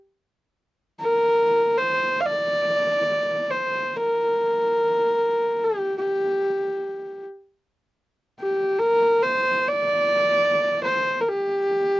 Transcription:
1.00 A#4
1.78 C5
2.20 F5
2.26 D5
3.51 C5
3.96 A#4
5.64 G4
5.98 G4
8.40 G4
8.79 A#4
9.22 C5
9.69 D5
10.84 C5
11.21 A#4
11.29 G4

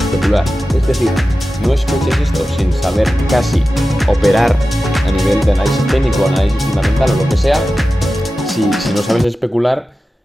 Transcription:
Already playing: C#4 C#5
0.00 C#4 A4
0.12 F#1 E3 A3 C#4 A4, tambourine, high conga, shaker
0.23 F#2, kick, clap, closed hi-hat, tambourine, shaker
0.36 shaker
0.46 F#1 E3 A3 C#4 A4, open hi-hat, tambourine, high conga, low conga, shaker
0.59 F#1, closed hi-hat, tambourine, shaker
0.70 F#2, kick, closed hi-hat, tambourine, shaker
0.83 E3 A3 C#4 F#4, open hi-hat, high conga, shaker
0.93 F#1, open hi-hat, tambourine, shaker
1.06 F#1 E3 A3 C#4 F#4, clap, closed hi-hat, tambourine, shaker
1.17 F#2, kick, clap, closed hi-hat, tambourine, shaker
1.30 closed hi-hat, tambourine, high conga, shaker
1.40 F#1, open hi-hat, tambourine, shaker
1.53 F#1, closed hi-hat, tambourine, shaker
1.63 E2 C#4 C#5, kick, closed hi-hat, tambourine, high conga, shaker
1.78 closed hi-hat
1.87 E1 E3 B3 C#4 G#4, clap, open hi-hat, tambourine, shaker
2.00 E1 E3 B3 C#4 B4, tambourine, high conga, shaker
2.11 kick, clap, closed hi-hat, tambourine, shaker
2.25 shaker
2.34 E1 E3 B3 C#4 G#4, open hi-hat, tambourine, high conga, low conga, shaker
2.48 E1, closed hi-hat, tambourine, shaker
2.58 kick, closed hi-hat, tambourine, shaker
2.71 closed hi-hat, high conga, shaker
2.82 E1, open hi-hat, tambourine, shaker
2.96 E1, kick, closed hi-hat, shaker
3.05 E2 E3 B3 C#4 F#4, kick, clap, closed hi-hat, tambourine, shaker
3.18 E3 B3 C#4 G#4, closed hi-hat, high conga
3.29 D2 D3 A3 C#4 F#4, open hi-hat, tambourine, shaker
3.43 A1, closed hi-hat, tambourine, shaker
3.53 D2, kick, closed hi-hat, tambourine, high conga, shaker
3.66 closed hi-hat
3.76 A1 D3 A3 C#4 B4, clap, open hi-hat, tambourine, shaker
3.89 A1 D3 A3 C#4 B4, tambourine, high conga, shaker
4.00 D2, kick, clap, closed hi-hat, tambourine, shaker
4.14 shaker
4.24 A1 D3 A3 C#4 B4, open hi-hat, tambourine, high conga, low conga, shaker
4.37 A1, closed hi-hat, tambourine, shaker
4.48 kick, closed hi-hat, tambourine, shaker
4.60 D3 A3 C#4 F#4, muted fingered electric bass stroke, open hi-hat, high conga, shaker
4.71 A1, open hi-hat, tambourine, shaker
4.83 A1 D3 A3 C#4 F#4, clap, closed hi-hat, tambourine, shaker
4.95 kick, clap, closed hi-hat, shaker
5.08 closed hi-hat, high conga, shaker
5.19 A1, open hi-hat, tambourine, shaker
5.32 A1, closed hi-hat, tambourine, shaker
5.42 C#2, kick, closed hi-hat, tambourine, high conga, shaker
5.55 closed hi-hat
5.65 C#3 A3 B3 F4, clap, open hi-hat, tambourine, shaker
5.78 C#3 A3 B3 A4, tambourine, high conga, shaker
5.89 C#2, kick, clap, closed hi-hat, tambourine, shaker
6.03 shaker
6.12 C#3 A3 B3 F4, open hi-hat, tambourine, high conga, low conga, shaker
6.26 C#3, closed hi-hat, tambourine, shaker
6.36 C#2, kick, closed hi-hat, tambourine, shaker
6.49 closed hi-hat, high conga, shaker
6.59 C#3, open hi-hat, tambourine, shaker
6.73 C#3, kick, closed hi-hat, shaker
6.83 C#2 C#3 A3 B3 E4, kick, clap, closed hi-hat, tambourine, shaker
6.96 C#3 A3 B3 F4, closed hi-hat, high conga
7.06 C#3 E3 A3 C#4 F#4, open hi-hat, tambourine, shaker
7.20 C#3, closed hi-hat, tambourine, shaker
7.31 F#2, kick, closed hi-hat, tambourine, high conga, shaker
7.44 closed hi-hat, shaker
7.54 F#1 E3 A3 C#4 A4, clap, open hi-hat, tambourine, shaker
7.67 F#1 E3 A3 C#4 A4, closed hi-hat, tambourine, high conga, shaker
7.78 F#2, kick, clap, closed hi-hat, tambourine, shaker
7.91 closed hi-hat, tambourine, shaker
8.01 F#1 E3 A3 C#4 A4, open hi-hat, tambourine, high conga, low conga, shaker
8.15 F#1, closed hi-hat, tambourine, shaker
8.25 closed hi-hat, tambourine, shaker
8.38 E3 A3 C#4 F#4, open hi-hat, tambourine, high conga, shaker
8.49 snare, open hi-hat, tambourine, shaker
8.62 E3 A3 C#4 F#4, closed hi-hat, tambourine, shaker
8.72 snare, clap, closed hi-hat, tambourine, shaker
8.85 snare, closed hi-hat, tambourine, high conga, shaker
8.96 open hi-hat, tambourine, shaker
9.08 snare, closed hi-hat, tambourine, shaker
9.19 E2 B3 B4, kick, closed hi-hat, tambourine, high conga, shaker

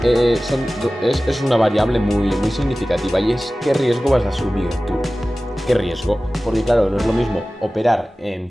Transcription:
Already playing: F#1 A3 C#4 E4 F#4 G#4 A4 D#5, downlifter
0.02 kick
0.15 closed hi-hat, tabla na
0.34 snare, tabla na
0.48 snare, closed hi-hat, tabla na
0.68 snare, closed hi-hat
0.81 closed hi-hat, tabla na, tabla ge
0.99 tabla na
1.13 C#2, snare, closed hi-hat, tabla na
1.32 snare, tabla na
1.46 closed hi-hat, tabla na
1.65 tabla na
1.77 G#1 G#3 B3 D#4 F#4 G#4 B4, kick, closed hi-hat
2.11 G#1, closed hi-hat
2.29 B3 D#4 F#4 B4, snare
2.43 snare, closed hi-hat
2.62 kick
2.76 closed hi-hat
2.97 snare
3.08 closed hi-hat
3.41 closed hi-hat
3.61 snare
3.74 snare, closed hi-hat
3.92 closed hi-hat
4.07 B1, closed hi-hat
4.38 G#1 B3 D#4 F#4 G#4, kick, closed hi-hat
4.71 G#1, closed hi-hat
4.90 B3 D#4 F#4 B4
5.04 snare, closed hi-hat
5.23 kick
5.37 closed hi-hat
5.57 snare
5.69 closed hi-hat
6.02 G#1, closed hi-hat
6.22 G#1
6.35 snare, closed hi-hat
6.54 snare
6.67 closed hi-hat
6.96 A3 C#4 F#4 E5
7.00 F#1 E4 A5, snare, floor tom, crash
7.04 G#4

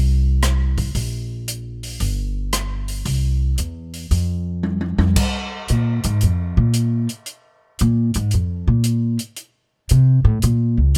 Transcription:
Already playing: C2
0.43 cross-stick, closed hi-hat
0.78 kick, open hi-hat
0.95 A#1, kick, open hi-hat
1.48 closed hi-hat
1.83 open hi-hat
2.00 G1, kick, open hi-hat
2.53 cross-stick, closed hi-hat
2.88 open hi-hat
3.05 C2, kick, open hi-hat
3.58 E2, closed hi-hat
3.94 open hi-hat
4.11 F2, kick, open hi-hat
4.63 high tom
4.81 high tom
4.98 F2, high tom
5.16 kick, crash
5.68 A#2, closed hi-hat
6.04 G#2, closed hi-hat
6.21 F2, closed hi-hat
6.57 A#2
6.74 closed hi-hat
7.09 closed hi-hat
7.26 closed hi-hat
7.79 A#2, closed hi-hat
8.14 G#2, closed hi-hat
8.31 F2, closed hi-hat
8.68 A#2
8.84 closed hi-hat
9.19 closed hi-hat
9.36 closed hi-hat
9.89 C3, closed hi-hat
10.25 A2
10.42 A#2, closed hi-hat
10.77 C#2

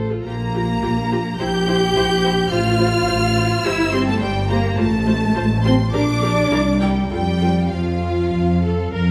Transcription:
Already playing: A1 A4 C5
0.11 F4 A4
0.24 A#1 A#3 F4 G4 A#5
0.54 F4 G4
0.82 A#1 F4 G4
1.11 F4 G4
1.40 A#1 E4 G4 C5 G6
1.68 E4 C5
1.96 A#1 E4 C5
2.23 E4 C5
2.51 A1 F4 C5 F6
2.80 F4 C5
3.08 A1 F4 C5
3.36 F4 C5
3.64 G1 E4 G4 C5 E6
3.93 C4 G4 C5 C6
4.07 A3 A5
4.21 G1 G3 G4 C5 G5
4.48 A#3 G4 C5 A#5
4.76 A1 A3 F4 C5 A5
5.06 F4 C5
5.35 A1 F4 C5
5.63 C4 F4 C5 C6
5.93 A#1 D4 G4 A#4 D6
6.22 G4 A#4
6.51 C2 E4 A#4
6.81 G3 E4 A#4 G5
7.10 F2 G3 F4 A4 G5
7.41 F4 A4
7.71 F2 F3 F4 F5
8.33 F2
8.63 A4
8.93 F2 A#4

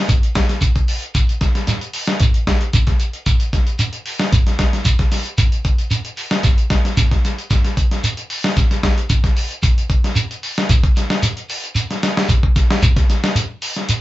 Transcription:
0.09 kick, closed hi-hat, shekere
0.23 closed hi-hat
0.35 kick, snare, closed hi-hat, shekere
0.49 snare, closed hi-hat
0.61 kick, closed hi-hat, shekere
0.75 kick, closed hi-hat
0.88 open hi-hat, shekere
1.02 closed hi-hat
1.15 kick, closed hi-hat, shekere
1.29 closed hi-hat
1.41 kick, snare, closed hi-hat, shekere
1.55 snare, closed hi-hat
1.67 snare, closed hi-hat, shekere
1.81 closed hi-hat
1.93 open hi-hat, shekere
2.08 snare
2.20 kick, closed hi-hat, shekere
2.34 closed hi-hat
2.47 kick, snare, closed hi-hat, shekere
2.61 closed hi-hat
2.73 kick, closed hi-hat, shekere
2.87 kick, snare, closed hi-hat
3.00 closed hi-hat, shekere
3.13 closed hi-hat
3.26 kick, closed hi-hat, shekere
3.40 closed hi-hat
3.53 kick, snare, closed hi-hat, shekere
3.67 closed hi-hat
3.79 closed hi-hat, shekere
3.93 closed hi-hat
4.06 open hi-hat, shekere
4.20 snare
4.33 kick, closed hi-hat, shekere
4.47 snare, closed hi-hat
4.59 kick, snare, closed hi-hat, shekere
4.73 snare, closed hi-hat
4.85 kick, closed hi-hat, shekere
4.99 kick, snare, closed hi-hat
5.12 snare, open hi-hat, shekere
5.26 closed hi-hat
5.38 kick, closed hi-hat, shekere
5.52 closed hi-hat
5.65 kick, closed hi-hat, shekere
5.78 closed hi-hat
5.91 closed hi-hat, shekere
6.05 closed hi-hat
6.17 open hi-hat, shekere
6.31 snare, closed hi-hat
6.43 kick, snare, closed hi-hat, shekere
6.58 closed hi-hat
6.70 kick, snare, closed hi-hat, shekere
6.85 snare, closed hi-hat
6.97 kick, snare, closed hi-hat, shekere
7.11 kick, snare, closed hi-hat
7.25 snare, closed hi-hat, shekere
7.38 closed hi-hat
7.51 kick, snare, closed hi-hat, shekere
7.64 snare, closed hi-hat
7.77 kick, closed hi-hat, shekere
7.91 snare, closed hi-hat
8.04 closed hi-hat, shekere
8.17 closed hi-hat
8.30 open hi-hat, shekere
8.44 snare
8.57 kick, snare, closed hi-hat, shekere
8.71 snare, closed hi-hat
8.83 kick, snare, closed hi-hat, shekere
8.98 closed hi-hat
9.10 kick, closed hi-hat, shekere
9.24 kick, snare, closed hi-hat
9.36 open hi-hat, shekere
9.51 closed hi-hat
9.63 kick, closed hi-hat, shekere
9.78 closed hi-hat
9.90 kick, closed hi-hat, shekere
10.04 snare, closed hi-hat
10.16 closed hi-hat, shekere
10.31 closed hi-hat
10.43 open hi-hat, shekere
10.58 snare, closed hi-hat
10.69 kick, closed hi-hat, shekere
10.83 kick, closed hi-hat
10.96 snare, closed hi-hat, shekere
11.10 snare
11.23 closed hi-hat, shekere
11.37 closed hi-hat
11.49 open hi-hat, shekere
11.64 closed hi-hat
11.75 closed hi-hat, shekere
11.91 snare, closed hi-hat
12.03 snare, closed hi-hat, shekere
12.17 snare
12.29 kick, closed hi-hat, shekere
12.43 kick
12.56 kick, snare, closed hi-hat, shekere
12.71 snare
12.83 kick, closed hi-hat, shekere
12.97 kick, snare, closed hi-hat
13.10 snare, closed hi-hat, shekere
13.24 snare, closed hi-hat
13.35 closed hi-hat, shekere
13.62 open hi-hat, shekere
13.76 snare, closed hi-hat
13.89 closed hi-hat, shekere

